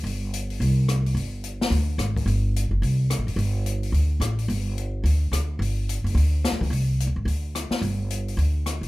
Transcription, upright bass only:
X:1
M:4/4
L:1/8
Q:"Swing" 1/4=216
K:Cmix
V:1 name="Upright bass" clef=bass
G,,,4 C,,4 | G,,,4 D,,2 _A,,,2 | G,,,3 ^F,,, C,,2- (3C,, A,,, F,,, | G,,,4 D,,2 A,,,2 |
G,,,4 D,,2 D,,2 | G,,,3 ^F,,, D,,2- (3D,, E,, D,, | C,,2- (3C,, D,, _A,,, D,,3 z | G,,,4 D,,3 A,,, |]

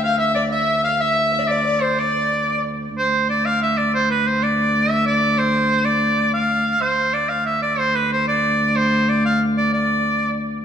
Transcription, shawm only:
X:1
M:6/8
L:1/8
Q:3/8=124
K:Dm
V:1 name="Shawm"
f e d e2 f | e3 d2 c | d4 z2 | c2 d f e d |
c =B c d3 | e d2 c3 | d3 f3 | c2 d f e d |
c =B c d3 | c2 d f z d | d4 z2 |]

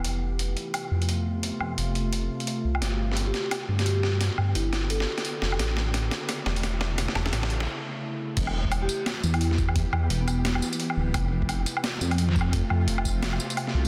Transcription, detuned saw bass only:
X:1
M:4/4
L:1/8
Q:"Swing 16ths" 1/4=173
K:Ephr
V:1 name="Detuned saw bass" clef=bass
F,,,3 z2 F,,3 | z F,, F,,,3 z2 C,, | G,,,3 z2 G,,3 | z G,, G,,,3 z2 F,,, |
A,,,3 z2 E,,,3 | z E,,, A,,,2 z4 | E,,,3 z2 E,,3 | z E,, E,,,3 z2 D,,, |
F,,,3 z2 F,,3 | z F,, F,,,3 z2 C,, |]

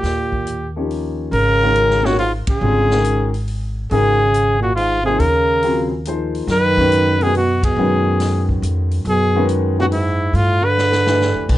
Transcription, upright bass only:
X:1
M:3/4
L:1/8
Q:"Swing" 1/4=140
K:Ebmix
V:1 name="Upright bass" clef=bass
E,,6 | [K:F#dor] G,,,4- G,,, z | G,,,6 | G,,,6 |
D,,6 | F,,6 | F,,4 ^E,,2 | F,,6 |
=G,,4- (3G,, =F,, B,,, |]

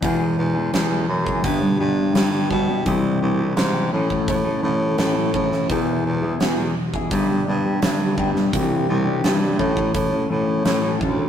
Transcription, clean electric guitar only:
X:1
M:4/4
L:1/16
Q:1/4=85
K:A
V:1 name="Clean electric guitar"
[E,,B,,E,G,B,G]3 [E,G,B,G] [E,,B,,E,G,B,G] [E,G,B,G]2 [E,G,B,G] [=G,,D,=G,B,D=G] [G,B,DG] [G,B,DG]2 [G,,D,G,B,DG] [G,B,DG] [G,B,DG] [G,B,DG] | [=C,E,=G,D=G]3 [G,DG] [C,E,G,DG] [G,DG] [A,,E,A,^CA] [A,CA]2 [A,CA] [E,A,CA]2 [A,,E,A,CA] [A,CA] [E,A,CA] [A,CA] | [E,,B,,E,B,EG]3 [E,B,EG] [E,,B,,E,B,EG] [E,B,EG]2 [E,B,EG] [=G,,D,=G,B,D=G] [G,B,DG] [G,B,DG]2 [G,,D,G,B,DG] [G,B,DG] [G,B,DG] [G,B,DG] | [=C,E,=G,D=G]3 [G,DG] [C,E,G,DG] [G,DG] [A,,E,A,^CA] [A,CA]2 [A,CA] [E,A,CA]2 [A,,E,A,CA] [A,CA] [E,A,CA] [A,CA] |]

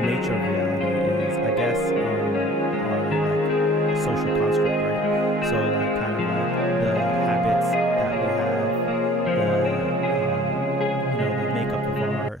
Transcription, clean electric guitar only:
X:1
M:4/4
L:1/8
Q:1/4=78
K:Ebdor
V:1 name="Clean electric guitar"
G, D F D F A, D A, | E, C A C A A, C A, | F, C A2 A B,2 B, | F, C A2 A A,2 A, |]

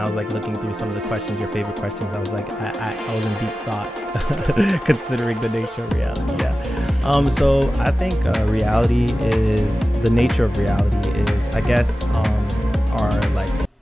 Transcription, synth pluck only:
X:1
M:4/4
L:1/16
Q:1/4=123
K:Bbm
V:1 name="Synth pluck"
=A, z C F z =A A, z A, z C F z A A, z | =A, z C F A, z C F A, z C F A, z C F | =A, z A, z A, z A, z A, z A, z A, z A, z | B, z C D z F B, z C D z F B, z C D |
z F B, z C D z F B, z C D z F B, z | C D z F B, z C D z F B, z C D z F | B, z C D z F B, z C D c D D B C D |]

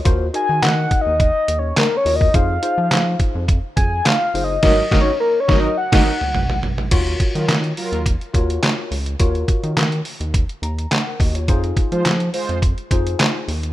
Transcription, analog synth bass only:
X:1
M:4/4
L:1/16
Q:1/4=105
K:Ebdor
V:1 name="Analog synth bass" clef=bass
E,,2 z E, E,2 z E,,2 z E,,2 z2 E,,2 | F,,2 z F, F,2 z F,,2 z F,,2 z2 G,,,2 | A,,,2 A,,,2 z2 A,,,2 z A,,,2 z4 z | E,,2 z E, E,2 z E,,2 z E,,2 z2 D,,2 |
E,,2 z E, E,2 z E,,2 z E,,2 z2 E,,2 | F,,2 z F, F,2 z F,,2 z F,,2 z2 E,,2 |]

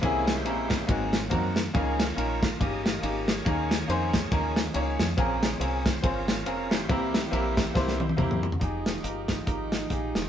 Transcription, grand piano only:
X:1
M:4/4
L:1/8
Q:"Swing" 1/4=140
K:Fm
V:1 name="Grand piano"
[B,CD=EA] z [B,CDEB] z [B,C_E_GA] z [B,CEGB] z | [B,DEFA] z [B,DEFB] z [B,DEFG] z [B,DEFG] z | [B,DEAB] z [B,DEAc] z [B,DEAB] z [B,DEAd] z | [CDFAB] z [CDFAB] z [CDFAc] z [CDFAB] z |
[B,C=EGB] z [B,CEGB] z [B,CEGc] z [B,CEGB] z | [EFGA] z [EFGB] z [EFGB] z [EFGA] z |]
V:2 name="Grand piano" clef=bass
C,3 z A,,3 z | D,3 z4 z | E,3 z4 z | B,,3 z4 z |
C,3 z4 z | z8 |]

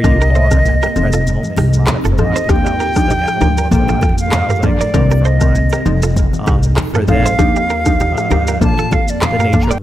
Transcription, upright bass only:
X:1
M:4/4
L:1/16
Q:"Swing 16ths" 1/4=98
K:Bb
V:1 name="Upright bass" clef=bass
C,,4- C,, z F,,,3 z C,,2 z F,,, B,,, z | E,,4- E,, z D,,2 B,,,2 F,,3 z3 | C,,4- C,, z F,,,3 z C,,2 z2 B,,,2 | E,,4- E,, z D,,2 B,,,2 F,,3 z3 |]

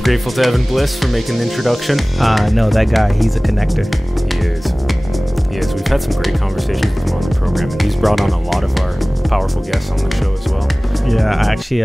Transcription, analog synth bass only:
X:1
M:4/4
L:1/16
Q:"Swing 16ths" 1/4=124
K:Fm
V:1 name="Analog synth bass" clef=bass
z16 | F,,,3 F,,, z2 C,,3 F,,,3 F,,,3 z | F,,,3 F,,, z2 C,,3 F,,,3 F,,,3 z | F,,,3 F,,, z2 C,,3 F,,,3 F,,,3 z |
F,,,3 F,,, z2 C,,3 F,,,3 F,,,3 z | G,,,3 G,,, z2 D,,3 G,,,3 G,,,3 z |]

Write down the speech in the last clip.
grateful to Evan Bliss for making the introduction. Uh no, that guy, he's a connector. He is. He is. We've had some great conversations with him on the program, and he's brought on a lot of our powerful guests on the show as well. Yeah, I actually